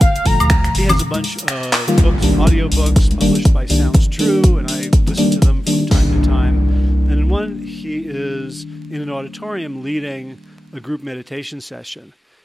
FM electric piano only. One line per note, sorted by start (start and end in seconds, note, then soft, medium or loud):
0.24 1.21 A#2 medium
0.24 1.21 D3 medium
0.24 1.22 F3 medium
0.24 1.22 A3 loud
1.87 2.11 D#3 loud
1.87 2.11 G3 medium
1.87 2.11 A#3 medium
1.87 2.12 F4 loud
2.21 3.18 D#3 medium
2.21 3.18 G3 medium
2.21 3.18 A#3 medium
2.21 3.19 D4 medium
3.20 3.37 D#3 medium
3.20 3.37 G3 medium
3.20 3.37 A#3 medium
3.20 3.38 D4 loud
3.69 3.86 D#3 medium
3.69 3.86 G3 medium
3.69 3.87 A#3 medium
3.69 3.87 D4 medium
4.18 5.14 D#3 medium
4.18 5.15 G3 medium
4.18 5.15 A#3 medium
4.18 5.16 D4 medium
5.17 5.34 D#3 loud
5.17 5.34 G3 medium
5.17 5.34 A#3 medium
5.17 5.34 D4 loud
5.66 5.83 D#3 medium
5.66 5.83 G3 medium
5.66 5.83 A#3 medium
5.66 5.84 D4 medium
5.90 10.82 D#3 medium
5.90 10.83 G3 medium
5.90 10.84 A#3 medium
5.90 10.85 D4 medium